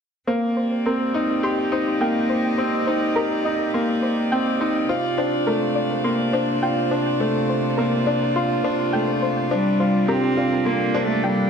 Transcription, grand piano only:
0.27 A#3
0.86 C4
1.14 D#4
1.43 G4
1.72 D#4
2.01 A#3
2.58 C4
2.87 D#4
3.16 G4
3.45 D#4
3.74 A#3
4.32 C4
4.61 D#4
4.89 F4
5.18 D4
5.47 A3
6.04 A#3
6.33 D4
6.62 F4
6.91 D4
7.20 A3
7.79 A#3
8.07 D4
8.36 F4
8.64 D4
8.94 A3
9.51 D4
9.80 F4
10.08 G4
10.37 F4
10.66 A#3
10.94 D4
11.24 D4

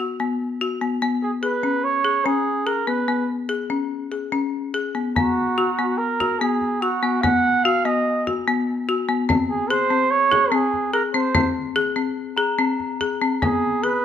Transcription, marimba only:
0.00 F#4
0.20 B3
0.61 F#4
0.81 B3
1.02 B3
1.43 G#4
1.63 C#4
2.05 G#4
2.25 C#4
2.67 G#4
2.87 B3
3.08 B3
3.49 G#4
3.70 C#4
4.12 G#4
4.32 C#4
4.74 G#4
4.95 B3
5.16 B3
5.58 F#4
5.79 B3
6.20 F#4
6.41 B3
6.82 F#4
7.03 B3
7.23 B3
7.65 F#4
7.85 B3
8.27 F#4
8.48 B3
8.89 F#4
9.09 B3
9.29 C4
9.70 G#4
9.90 C4
10.31 G#4
10.52 C4
10.93 G#4
11.14 C4
11.35 C4
11.76 G#4
11.96 C4
12.38 G#4
12.59 C4
13.01 G#4
13.21 C4
13.42 B3
13.84 G#4

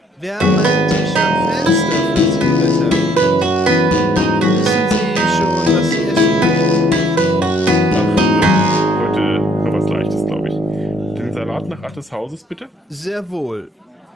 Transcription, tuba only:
0.40 G#1
1.16 E1
1.91 C#2
3.16 F#2
3.91 G#2
5.16 E2
5.91 C#2
7.17 F#2
7.91 G#2
8.42 G#1

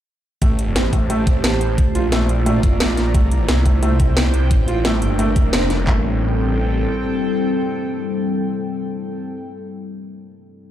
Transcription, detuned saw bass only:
0.42 A1
0.76 A1
1.61 A1
1.95 A#1
2.80 A#1
3.14 C2
3.48 C2
4.34 C2
4.51 A1
5.02 G1
5.36 F1
5.87 A1

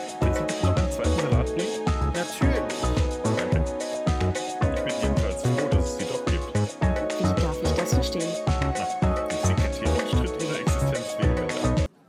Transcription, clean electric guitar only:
0.08 muted clean electric guitar stroke
0.21 F#4 G#4 A4 B4
0.63 F#4 G#4 A4 D#5
1.04 muted clean electric guitar stroke
1.18 muted clean electric guitar stroke
1.32 muted clean electric guitar stroke
1.73 muted clean electric guitar stroke
1.86 F#4 G#4 A4 D#5
2.28 muted clean electric guitar stroke
2.41 D#4 A4 B4 C#5
2.82 D#4 A4 B4 D#5
3.24 muted clean electric guitar stroke
3.37 muted clean electric guitar stroke
3.51 muted clean electric guitar stroke
3.92 muted clean electric guitar stroke
4.06 D#4 A4 B4 D#5
4.48 muted clean electric guitar stroke
4.61 F4 G#4 B4 C#5
5.02 F4 G#4 B4 C#5
5.43 muted clean electric guitar stroke
5.57 muted clean electric guitar stroke
5.71 muted clean electric guitar stroke
6.12 muted clean electric guitar stroke
6.26 F4 G#4 B4 C#5
6.68 muted clean electric guitar stroke
6.81 F#4 G#4 A4 D#5
7.23 F#4 G#4 A4 D#5
7.64 muted clean electric guitar stroke
7.78 muted clean electric guitar stroke
7.92 muted clean electric guitar stroke
8.33 muted clean electric guitar stroke
8.47 F#4 G#4 A4 C#5
8.89 muted clean electric guitar stroke
9.02 F#4 G#4 A4 D#5
9.43 F#4 G#4 A4 D#5
9.84 muted clean electric guitar stroke
9.98 muted clean electric guitar stroke
10.11 muted clean electric guitar stroke
10.53 muted clean electric guitar stroke
10.67 F#4 G#4 A4 D#5
11.08 muted clean electric guitar stroke
11.22 D#4 A4 B4 C#5
11.63 D#4 A4 B4 D#5

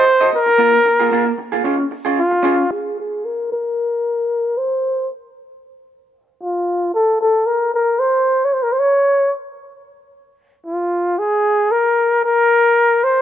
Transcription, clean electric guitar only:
0.07 muted clean electric guitar stroke
0.21 F#4 A4 D#5
0.32 muted clean electric guitar stroke
0.46 muted clean electric guitar stroke
0.58 A#3 F4 A#4
0.73 muted clean electric guitar stroke
0.85 muted clean electric guitar stroke
1.00 A#3 F4 G#4
1.11 A#3 F4 G#4
1.26 muted clean electric guitar stroke
1.38 muted clean electric guitar stroke
1.52 A#3 F4 G#4
1.64 C#4 F4 G#4
1.78 muted clean electric guitar stroke
1.91 muted clean electric guitar stroke
2.05 C#4 F4 G#4
2.31 muted clean electric guitar stroke
2.43 C#4 F4 G#4
2.58 muted clean electric guitar stroke

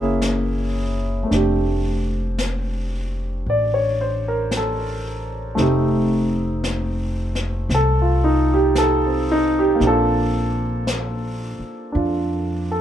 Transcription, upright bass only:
Already playing: F#1
1.31 F1
3.46 A1
5.57 F1
7.69 C2
9.80 A#1
11.59 muted upright bass stroke
11.95 F2

